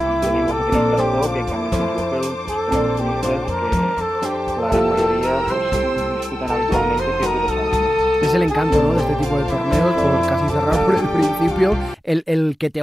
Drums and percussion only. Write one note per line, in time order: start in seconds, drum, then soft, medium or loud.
0.22 cross-stick medium
0.22 closed hi-hat soft
0.47 kick soft
0.47 closed hi-hat soft
0.72 kick medium
0.72 closed hi-hat soft
0.97 cross-stick medium
0.97 closed hi-hat soft
1.22 closed hi-hat soft
1.47 kick soft
1.47 closed hi-hat soft
1.72 kick medium
1.72 cross-stick medium
1.72 closed hi-hat soft
1.98 closed hi-hat soft
2.23 closed hi-hat soft
2.47 kick soft
2.47 closed hi-hat soft
2.72 kick medium
2.72 cross-stick medium
2.72 closed hi-hat soft
2.97 closed hi-hat soft
3.23 cross-stick medium
3.23 closed hi-hat soft
3.47 kick soft
3.47 closed hi-hat soft
3.72 kick medium
3.72 closed hi-hat soft
3.98 closed hi-hat soft
4.22 cross-stick medium
4.22 closed hi-hat soft
4.47 kick soft
4.47 closed hi-hat soft
4.72 kick medium
4.72 closed hi-hat soft
4.97 cross-stick medium
4.97 closed hi-hat soft
5.23 closed hi-hat soft
5.47 kick soft
5.47 closed hi-hat soft
5.72 kick medium
5.72 cross-stick medium
5.72 closed hi-hat soft
5.98 closed hi-hat soft
6.22 closed hi-hat soft
6.47 kick soft
6.47 closed hi-hat soft
6.72 kick medium
6.72 cross-stick medium
6.72 closed hi-hat soft
6.97 closed hi-hat soft
7.22 cross-stick medium
7.22 closed hi-hat soft
7.47 kick soft
7.47 closed hi-hat soft
7.73 kick medium
7.73 closed hi-hat soft
7.98 closed hi-hat soft
8.23 cross-stick medium
8.23 closed hi-hat soft
8.47 kick soft
8.47 closed hi-hat soft
8.72 kick medium
8.72 closed hi-hat soft
8.98 cross-stick medium
8.98 closed hi-hat soft
9.23 closed hi-hat soft
9.47 kick soft
9.47 closed hi-hat soft
9.72 kick medium
9.72 cross-stick medium
9.72 closed hi-hat soft
9.98 closed hi-hat soft
10.23 closed hi-hat soft
10.47 kick soft
10.47 closed hi-hat soft
10.72 kick medium
10.72 cross-stick medium
10.72 closed hi-hat soft
10.97 closed hi-hat soft
11.22 cross-stick medium
11.22 closed hi-hat soft
11.47 kick soft
11.47 closed hi-hat soft
11.72 kick soft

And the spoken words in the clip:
tenemos a tenistas top, y en cambio en Kitzbühel pues tenemos tenistas que la gran mayoría pues disputan habitualmente circuito Challenger. Es el encanto ¿no? de este tipo de torneos, por casi cerrar por el principio, el, el que te